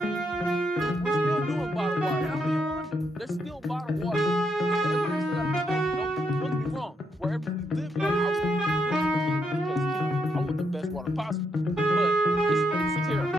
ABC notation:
X:1
M:4/4
L:1/16
Q:"Swing 16ths" 1/4=126
K:C#mix
V:1 name="Horn section"
E3 E3 G2 G3 E3 G2 | F2 D D4 z8 z | z2 G4- G G3 D4 E F- | F6- F z8 z |
z2 G4- G G3 D4 E F- | F6- F z8 z | z2 G4- G G3 D4 E F |]
V:2 name="Clean electric guitar" clef=bass
G,2 z E,2 z D, E,2 D, C, C, D,2 E,2 | D, C, D, C, D,2 z2 D,2 z E, z2 D,2 | D, E, D, E,2 z E,2 D,2 E,2 D, C,2 D,- | D, z2 D, C, D, C, D, z4 D,2 F,2 |
D, z D, E,2 z E,2 D,2 E,2 D, C,2 D,- | D, C,2 D, C, D, C, D, E,2 F,2 D,2 F,2 | D, E, D, E,2 z E,2 D,2 E,2 D, C,2 D, |]